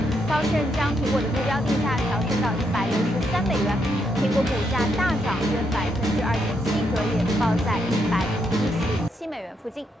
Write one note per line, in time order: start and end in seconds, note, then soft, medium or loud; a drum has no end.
0.00 0.11 D2 medium
0.00 0.11 A2 medium
0.12 0.25 A1 medium
0.12 0.26 D2 medium
0.12 0.26 A2 medium
0.12 kick medium
0.12 open hi-hat soft
0.27 0.40 C2 medium
0.27 0.42 D2 medium
0.27 0.43 A2 medium
0.27 0.43 D3 medium
0.42 0.56 D2 medium
0.42 0.57 D2 medium
0.42 0.57 A2 medium
0.42 snare loud
0.42 open hi-hat soft
0.58 0.71 D1 medium
0.58 0.73 D2 medium
0.58 0.73 A2 medium
0.73 1.00 D1 medium
0.73 0.88 D2 medium
0.73 0.88 A2 medium
0.73 0.89 D3 medium
0.73 kick loud
0.73 open hi-hat soft
0.89 1.02 D2 medium
0.89 1.02 A2 medium
0.97 kick medium
1.03 1.18 D1 medium
1.03 1.18 D2 medium
1.03 1.18 A2 medium
1.03 snare medium
1.03 open hi-hat soft
1.19 1.34 D1 medium
1.19 1.33 D2 medium
1.19 1.33 A2 medium
1.19 kick medium
1.34 1.49 A1 medium
1.34 1.49 D2 medium
1.34 1.49 A2 medium
1.34 1.50 D3 medium
1.34 kick medium
1.34 open hi-hat medium
1.50 1.65 C2 medium
1.50 1.65 D2 medium
1.50 1.65 A2 medium
1.66 1.80 D2 medium
1.66 1.81 D2 medium
1.66 1.80 A2 medium
1.66 snare loud
1.66 open hi-hat medium
1.81 1.96 A1 medium
1.81 1.96 D2 medium
1.81 1.96 A2 medium
1.97 2.25 A#1 medium
1.97 2.11 A#2 medium
1.97 2.12 F3 medium
1.97 2.13 A#3 medium
1.97 kick loud
1.97 open hi-hat medium
2.12 2.26 A#2 medium
2.12 2.26 F3 medium
2.22 kick medium
2.27 2.43 A#1 medium
2.27 2.41 A#2 medium
2.27 2.42 F3 medium
2.27 snare loud
2.27 open hi-hat soft
2.43 2.58 A#1 medium
2.43 2.57 A#2 medium
2.43 2.58 F3 medium
2.43 kick medium
2.58 2.74 F2 medium
2.58 2.72 A#2 medium
2.58 2.73 F3 medium
2.58 kick medium
2.58 open hi-hat soft
2.74 2.90 G1 medium
2.74 2.90 A#2 medium
2.74 2.90 F3 medium
2.74 2.90 A#3 medium
2.91 3.04 A#2 medium
2.91 3.05 A#2 medium
2.91 3.05 F3 medium
2.91 snare loud
2.91 open hi-hat soft
3.05 3.20 A#1 medium
3.05 3.21 A#2 medium
3.05 3.21 F3 medium
3.21 3.49 C2 medium
3.21 3.36 C3 medium
3.21 3.36 G3 medium
3.21 3.37 C4 medium
3.21 kick loud
3.21 open hi-hat soft
3.37 3.51 C3 medium
3.37 3.52 G3 medium
3.46 kick medium
3.52 3.67 C2 medium
3.52 3.68 C3 medium
3.52 3.68 G3 medium
3.52 snare medium
3.52 open hi-hat medium
3.69 3.83 C2 medium
3.69 3.81 C3 medium
3.69 3.81 G3 medium
3.69 kick medium
3.82 3.98 G2 medium
3.82 3.97 C3 medium
3.82 3.98 G3 medium
3.82 3.99 C4 loud
3.82 kick medium
3.82 open hi-hat soft
3.98 4.14 A#1 medium
3.98 4.14 C3 medium
3.98 4.14 G3 medium
4.15 4.30 C3 medium
4.15 4.30 G3 medium
4.15 snare medium
4.30 4.46 E2 medium
4.30 4.44 C3 medium
4.30 4.45 G3 medium
4.30 snare medium
4.45 4.74 D1 medium
4.45 4.60 D2 medium
4.45 4.61 A2 medium
4.45 4.61 D3 medium
4.45 kick loud
4.45 open hi-hat soft
4.45 crash medium
4.62 4.76 D2 medium
4.62 4.77 A2 medium
4.71 kick medium
4.77 4.92 D1 medium
4.77 4.92 D2 medium
4.77 4.92 A2 medium
4.77 snare loud
4.77 open hi-hat soft
4.93 5.07 D1 medium
4.93 5.07 D2 medium
4.93 5.07 A2 medium
4.93 kick medium
5.08 5.23 A1 medium
5.08 5.22 D2 medium
5.08 5.22 A2 medium
5.08 kick medium
5.08 open hi-hat soft
5.23 5.38 C2 loud
5.23 5.39 D2 medium
5.23 5.39 A2 medium
5.23 5.39 D3 medium
5.40 5.55 D2 medium
5.40 5.54 D2 medium
5.40 5.55 A2 medium
5.40 snare medium
5.40 open hi-hat soft
5.57 5.70 D1 medium
5.57 5.71 D2 medium
5.57 5.71 A2 medium
5.72 5.98 D1 medium
5.72 5.86 D2 medium
5.72 5.87 A2 medium
5.72 5.87 D3 medium
5.72 kick loud
5.72 open hi-hat soft
5.88 6.02 D2 medium
5.88 6.02 A2 medium
5.95 kick medium
6.02 6.16 D1 medium
6.02 6.16 D2 medium
6.02 6.16 A2 medium
6.02 snare loud
6.02 open hi-hat medium
6.17 6.32 D1 medium
6.17 6.32 D2 medium
6.17 6.32 A2 medium
6.17 kick medium
6.34 6.47 A1 medium
6.34 6.49 D2 medium
6.34 6.49 A2 loud
6.34 6.49 D3 medium
6.34 kick medium
6.34 open hi-hat soft
6.49 6.62 C2 loud
6.49 6.64 D2 medium
6.49 6.64 A2 medium
6.65 6.79 D2 medium
6.65 6.79 A2 medium
6.65 snare loud
6.65 open hi-hat medium
6.80 6.97 D1 medium
6.80 6.95 D2 medium
6.80 6.95 A2 medium
6.96 7.23 A#1 medium
6.96 7.10 A#2 medium
6.96 7.10 F3 medium
6.96 7.11 A#3 loud
6.96 kick medium
6.96 open hi-hat medium
7.11 7.25 A#2 medium
7.11 7.25 F3 medium
7.20 kick medium
7.26 7.40 A#1 medium
7.26 7.40 A#2 medium
7.26 7.41 F3 medium
7.26 snare loud
7.26 open hi-hat medium
7.41 7.56 A#1 medium
7.41 7.56 A#2 medium
7.41 7.57 F3 medium
7.41 kick medium
7.57 7.72 F2 medium
7.57 7.72 A#2 medium
7.57 7.72 F3 medium
7.57 kick loud
7.57 open hi-hat medium
7.73 7.87 G1 medium
7.73 7.86 A#2 medium
7.73 7.87 F3 medium
7.73 7.88 A#3 medium
7.88 8.03 A#2 medium
7.88 8.02 A#2 medium
7.88 8.03 F3 medium
7.88 snare loud
7.88 open hi-hat medium
8.04 8.18 A#1 medium
8.04 8.18 A#2 medium
8.04 8.18 F3 medium
8.19 8.47 A1 loud
8.19 8.33 A2 medium
8.19 8.34 E3 medium
8.19 8.35 A3 medium
8.19 kick loud
8.19 open hi-hat soft
8.34 8.49 A2 medium
8.34 8.50 E3 medium
8.44 kick medium
8.51 8.64 A1 medium
8.51 8.64 A2 medium
8.51 8.64 E3 medium
8.51 snare loud
8.51 open hi-hat medium
8.65 8.80 A1 medium
8.65 8.79 A2 medium
8.65 8.79 E3 medium
8.65 kick medium
8.80 8.96 E2 loud
8.80 8.95 A2 medium
8.80 8.96 E3 loud
8.80 8.96 A3 medium
8.80 kick medium
8.80 open hi-hat soft
8.96 9.08 G1 loud
8.96 9.08 A2 medium
8.96 9.08 E3 medium